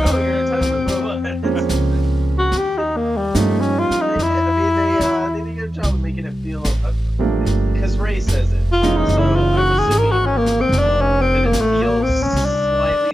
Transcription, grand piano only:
Already playing: E3 G3 A3 C4 G4
1.43 F3 G#3 A#3 C4 C#4
3.34 F3 G3 A#3 C#4 D#4
7.19 F3 G3 A3 A#3 D4
8.82 E3 G#3 A#3 C#4 D#4

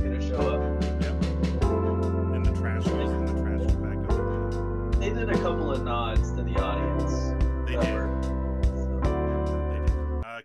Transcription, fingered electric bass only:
Already playing: D2
0.39 D2
1.22 D2
1.62 F2
2.87 D2
3.69 F#1
4.10 G1
6.16 B1
6.58 C2
8.64 C2
9.05 D2

